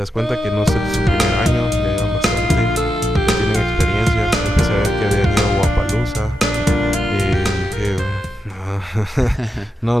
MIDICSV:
0, 0, Header, 1, 5, 480
1, 0, Start_track
1, 0, Tempo, 521739
1, 621, Time_signature, 4, 2, 24, 8
1, 8974, End_track
2, 0, Start_track
2, 0, Title_t, "Alto saxophone"
2, 0, Program_c, 0, 65
2, 153, Note_on_c, 0, 63, 81
2, 633, Note_on_c, 0, 67, 86
2, 647, Note_off_c, 0, 63, 0
2, 993, Note_on_c, 0, 65, 86
2, 1007, Note_off_c, 0, 67, 0
2, 1351, Note_on_c, 0, 63, 88
2, 1365, Note_off_c, 0, 65, 0
2, 2069, Note_on_c, 0, 65, 93
2, 2082, Note_off_c, 0, 63, 0
2, 2543, Note_off_c, 0, 65, 0
2, 2549, Note_on_c, 0, 69, 97
2, 2912, Note_on_c, 0, 67, 92
2, 2926, Note_off_c, 0, 69, 0
2, 3271, Note_on_c, 0, 65, 91
2, 3285, Note_off_c, 0, 67, 0
2, 3991, Note_on_c, 0, 62, 83
2, 4005, Note_off_c, 0, 65, 0
2, 4470, Note_on_c, 0, 67, 87
2, 4484, Note_off_c, 0, 62, 0
2, 4832, Note_on_c, 0, 65, 86
2, 4846, Note_off_c, 0, 67, 0
2, 5192, Note_on_c, 0, 62, 72
2, 5206, Note_off_c, 0, 65, 0
2, 5658, Note_off_c, 0, 62, 0
2, 5914, Note_on_c, 0, 62, 77
2, 6392, Note_on_c, 0, 65, 86
2, 6405, Note_off_c, 0, 62, 0
2, 6752, Note_on_c, 0, 67, 90
2, 6766, Note_off_c, 0, 65, 0
2, 7110, Note_on_c, 0, 70, 83
2, 7124, Note_off_c, 0, 67, 0
2, 7346, Note_off_c, 0, 70, 0
2, 7350, Note_on_c, 0, 72, 97
2, 7792, Note_off_c, 0, 72, 0
2, 7831, Note_on_c, 0, 70, 84
2, 8161, Note_off_c, 0, 70, 0
2, 8974, End_track
3, 0, Start_track
3, 0, Title_t, "Grand piano"
3, 0, Program_c, 1, 0
3, 612, Note_on_c, 1, 51, 56
3, 618, Note_on_c, 1, 55, 54
3, 627, Note_on_c, 1, 58, 52
3, 634, Note_on_c, 1, 67, 61
3, 782, Control_c, 1, 64, 127
3, 2263, Note_off_c, 1, 51, 0
3, 2266, Note_off_c, 1, 55, 0
3, 2270, Note_off_c, 1, 58, 0
3, 2274, Note_off_c, 1, 67, 0
3, 2290, Note_on_c, 1, 50, 54
3, 2298, Note_on_c, 1, 53, 50
3, 2306, Note_on_c, 1, 57, 51
3, 2313, Note_on_c, 1, 64, 50
3, 2315, Control_c, 1, 64, 0
3, 2365, Note_off_c, 1, 64, 0
3, 2370, Note_on_c, 1, 65, 61
3, 2500, Control_c, 1, 64, 127
3, 4179, Note_off_c, 1, 50, 0
3, 4183, Note_off_c, 1, 53, 0
3, 4187, Note_off_c, 1, 57, 0
3, 4210, Note_on_c, 1, 50, 54
3, 4217, Note_on_c, 1, 53, 48
3, 4218, Note_off_c, 1, 65, 0
3, 4225, Note_on_c, 1, 58, 54
3, 4232, Note_on_c, 1, 65, 61
3, 4234, Control_c, 1, 64, 0
3, 4397, Control_c, 1, 64, 127
3, 6099, Note_off_c, 1, 50, 0
3, 6103, Note_off_c, 1, 53, 0
3, 6106, Note_off_c, 1, 58, 0
3, 6110, Note_off_c, 1, 65, 0
3, 6131, Note_on_c, 1, 50, 58
3, 6139, Note_on_c, 1, 55, 51
3, 6146, Note_on_c, 1, 58, 52
3, 6154, Note_on_c, 1, 65, 62
3, 6155, Control_c, 1, 64, 0
3, 6319, Control_c, 1, 64, 127
3, 8020, Note_off_c, 1, 50, 0
3, 8023, Note_off_c, 1, 55, 0
3, 8027, Note_off_c, 1, 58, 0
3, 8031, Note_off_c, 1, 65, 0
3, 8312, Control_c, 1, 64, 0
3, 8974, End_track
4, 0, Start_track
4, 0, Title_t, "Fingered electric bass"
4, 0, Program_c, 2, 33
4, 620, Note_on_c, 2, 34, 87
4, 794, Note_off_c, 2, 34, 0
4, 861, Note_on_c, 2, 34, 86
4, 1034, Note_off_c, 2, 34, 0
4, 1102, Note_on_c, 2, 34, 81
4, 1275, Note_off_c, 2, 34, 0
4, 1343, Note_on_c, 2, 34, 86
4, 1515, Note_off_c, 2, 34, 0
4, 1581, Note_on_c, 2, 34, 92
4, 1754, Note_off_c, 2, 34, 0
4, 1822, Note_on_c, 2, 33, 81
4, 1995, Note_off_c, 2, 33, 0
4, 2063, Note_on_c, 2, 34, 88
4, 2236, Note_off_c, 2, 34, 0
4, 2302, Note_on_c, 2, 34, 95
4, 2647, Note_off_c, 2, 34, 0
4, 2783, Note_on_c, 2, 34, 87
4, 2955, Note_off_c, 2, 34, 0
4, 3020, Note_on_c, 2, 34, 86
4, 3193, Note_off_c, 2, 34, 0
4, 3263, Note_on_c, 2, 34, 101
4, 3435, Note_off_c, 2, 34, 0
4, 3500, Note_on_c, 2, 34, 94
4, 3673, Note_off_c, 2, 34, 0
4, 3743, Note_on_c, 2, 33, 81
4, 3915, Note_off_c, 2, 33, 0
4, 3982, Note_on_c, 2, 34, 95
4, 4155, Note_off_c, 2, 34, 0
4, 4221, Note_on_c, 2, 34, 91
4, 4567, Note_off_c, 2, 34, 0
4, 4701, Note_on_c, 2, 34, 88
4, 4874, Note_off_c, 2, 34, 0
4, 4940, Note_on_c, 2, 34, 95
4, 5113, Note_off_c, 2, 34, 0
4, 5181, Note_on_c, 2, 34, 87
4, 5354, Note_off_c, 2, 34, 0
4, 5420, Note_on_c, 2, 34, 90
4, 5593, Note_off_c, 2, 34, 0
4, 5660, Note_on_c, 2, 36, 81
4, 5833, Note_off_c, 2, 36, 0
4, 5900, Note_on_c, 2, 34, 86
4, 6073, Note_off_c, 2, 34, 0
4, 6139, Note_on_c, 2, 34, 81
4, 6485, Note_off_c, 2, 34, 0
4, 6617, Note_on_c, 2, 34, 84
4, 6791, Note_off_c, 2, 34, 0
4, 6859, Note_on_c, 2, 34, 84
4, 7033, Note_off_c, 2, 34, 0
4, 7097, Note_on_c, 2, 34, 90
4, 7271, Note_off_c, 2, 34, 0
4, 7338, Note_on_c, 2, 34, 91
4, 7512, Note_off_c, 2, 34, 0
4, 7582, Note_on_c, 2, 34, 80
4, 7755, Note_off_c, 2, 34, 0
4, 7819, Note_on_c, 2, 34, 92
4, 7993, Note_off_c, 2, 34, 0
4, 8059, Note_on_c, 2, 34, 85
4, 8232, Note_off_c, 2, 34, 0
4, 8974, End_track
5, 0, Start_track
5, 0, Title_t, "Drums"
5, 621, Note_on_c, 9, 42, 87
5, 622, Note_on_c, 9, 36, 100
5, 713, Note_off_c, 9, 42, 0
5, 714, Note_off_c, 9, 36, 0
5, 863, Note_on_c, 9, 42, 64
5, 955, Note_off_c, 9, 42, 0
5, 982, Note_on_c, 9, 36, 78
5, 1074, Note_off_c, 9, 36, 0
5, 1103, Note_on_c, 9, 42, 80
5, 1104, Note_on_c, 9, 37, 90
5, 1195, Note_off_c, 9, 42, 0
5, 1196, Note_off_c, 9, 37, 0
5, 1343, Note_on_c, 9, 36, 84
5, 1343, Note_on_c, 9, 42, 71
5, 1435, Note_off_c, 9, 36, 0
5, 1435, Note_off_c, 9, 42, 0
5, 1582, Note_on_c, 9, 42, 64
5, 1674, Note_off_c, 9, 42, 0
5, 1822, Note_on_c, 9, 42, 56
5, 1914, Note_off_c, 9, 42, 0
5, 2059, Note_on_c, 9, 42, 71
5, 2062, Note_on_c, 9, 37, 105
5, 2151, Note_off_c, 9, 42, 0
5, 2154, Note_off_c, 9, 37, 0
5, 2182, Note_on_c, 9, 42, 44
5, 2274, Note_off_c, 9, 42, 0
5, 2302, Note_on_c, 9, 36, 98
5, 2302, Note_on_c, 9, 42, 73
5, 2394, Note_off_c, 9, 36, 0
5, 2394, Note_off_c, 9, 42, 0
5, 2541, Note_on_c, 9, 42, 85
5, 2633, Note_off_c, 9, 42, 0
5, 2782, Note_on_c, 9, 42, 67
5, 2874, Note_off_c, 9, 42, 0
5, 2902, Note_on_c, 9, 36, 77
5, 2994, Note_off_c, 9, 36, 0
5, 3021, Note_on_c, 9, 42, 81
5, 3023, Note_on_c, 9, 37, 91
5, 3113, Note_off_c, 9, 42, 0
5, 3115, Note_off_c, 9, 37, 0
5, 3262, Note_on_c, 9, 42, 66
5, 3354, Note_off_c, 9, 42, 0
5, 3499, Note_on_c, 9, 36, 80
5, 3501, Note_on_c, 9, 42, 68
5, 3591, Note_off_c, 9, 36, 0
5, 3593, Note_off_c, 9, 42, 0
5, 3740, Note_on_c, 9, 42, 58
5, 3743, Note_on_c, 9, 36, 76
5, 3832, Note_off_c, 9, 42, 0
5, 3835, Note_off_c, 9, 36, 0
5, 3978, Note_on_c, 9, 42, 80
5, 3982, Note_on_c, 9, 37, 104
5, 4070, Note_off_c, 9, 42, 0
5, 4074, Note_off_c, 9, 37, 0
5, 4101, Note_on_c, 9, 42, 47
5, 4193, Note_off_c, 9, 42, 0
5, 4220, Note_on_c, 9, 42, 73
5, 4221, Note_on_c, 9, 36, 100
5, 4312, Note_off_c, 9, 42, 0
5, 4313, Note_off_c, 9, 36, 0
5, 4461, Note_on_c, 9, 42, 86
5, 4553, Note_off_c, 9, 42, 0
5, 4704, Note_on_c, 9, 42, 66
5, 4796, Note_off_c, 9, 42, 0
5, 4822, Note_on_c, 9, 36, 77
5, 4914, Note_off_c, 9, 36, 0
5, 4940, Note_on_c, 9, 42, 83
5, 4942, Note_on_c, 9, 37, 91
5, 5032, Note_off_c, 9, 42, 0
5, 5034, Note_off_c, 9, 37, 0
5, 5180, Note_on_c, 9, 42, 66
5, 5181, Note_on_c, 9, 36, 83
5, 5272, Note_off_c, 9, 42, 0
5, 5273, Note_off_c, 9, 36, 0
5, 5420, Note_on_c, 9, 42, 68
5, 5512, Note_off_c, 9, 42, 0
5, 5658, Note_on_c, 9, 42, 57
5, 5750, Note_off_c, 9, 42, 0
5, 5897, Note_on_c, 9, 42, 77
5, 5901, Note_on_c, 9, 37, 99
5, 5989, Note_off_c, 9, 42, 0
5, 5993, Note_off_c, 9, 37, 0
5, 6020, Note_on_c, 9, 42, 44
5, 6112, Note_off_c, 9, 42, 0
5, 6138, Note_on_c, 9, 42, 74
5, 6139, Note_on_c, 9, 36, 100
5, 6230, Note_off_c, 9, 42, 0
5, 6231, Note_off_c, 9, 36, 0
5, 6377, Note_on_c, 9, 42, 85
5, 6469, Note_off_c, 9, 42, 0
5, 6620, Note_on_c, 9, 42, 65
5, 6712, Note_off_c, 9, 42, 0
5, 6739, Note_on_c, 9, 36, 79
5, 6831, Note_off_c, 9, 36, 0
5, 6859, Note_on_c, 9, 42, 84
5, 6860, Note_on_c, 9, 37, 91
5, 6951, Note_off_c, 9, 42, 0
5, 6952, Note_off_c, 9, 37, 0
5, 7100, Note_on_c, 9, 42, 71
5, 7192, Note_off_c, 9, 42, 0
5, 7222, Note_on_c, 9, 42, 50
5, 7314, Note_off_c, 9, 42, 0
5, 7339, Note_on_c, 9, 36, 82
5, 7343, Note_on_c, 9, 42, 67
5, 7431, Note_off_c, 9, 36, 0
5, 7435, Note_off_c, 9, 42, 0
5, 7581, Note_on_c, 9, 42, 58
5, 7583, Note_on_c, 9, 36, 73
5, 7673, Note_off_c, 9, 42, 0
5, 7675, Note_off_c, 9, 36, 0
5, 7821, Note_on_c, 9, 42, 77
5, 7822, Note_on_c, 9, 38, 51
5, 7913, Note_off_c, 9, 42, 0
5, 7914, Note_off_c, 9, 38, 0
5, 7943, Note_on_c, 9, 42, 44
5, 7943, Note_on_c, 9, 48, 52
5, 8035, Note_off_c, 9, 42, 0
5, 8035, Note_off_c, 9, 48, 0
5, 8065, Note_on_c, 9, 42, 75
5, 8065, Note_on_c, 9, 45, 83
5, 8157, Note_off_c, 9, 42, 0
5, 8157, Note_off_c, 9, 45, 0
5, 8183, Note_on_c, 9, 43, 77
5, 8275, Note_off_c, 9, 43, 0
5, 8974, End_track
0, 0, End_of_file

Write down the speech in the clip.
das cuenta que no es su primer año, ya llevan bastante, ya tienen experiencia. Empecé a ver que habían ido a Guapalusa. Eh, y dije, "Ah". no,